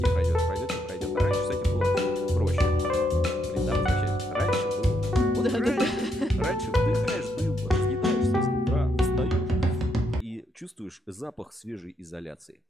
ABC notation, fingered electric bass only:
X:1
M:4/4
L:1/16
Q:"Swing 16ths" 1/4=94
K:Em
V:1 name="Fingered electric bass" clef=bass
E,,,3 z4 G,,, z2 F,,,2 z2 =F,,,2 | E,,, z2 E,, z2 B,,,2 G,,,2 z G,,, z2 ^G,,,2 | G,,,3 z4 B,,, z2 A,,,2 z2 ^G,,,2 | G,,, z2 G,, z2 D,,2 B,,,2 z B,,, z2 _B,,,2 |]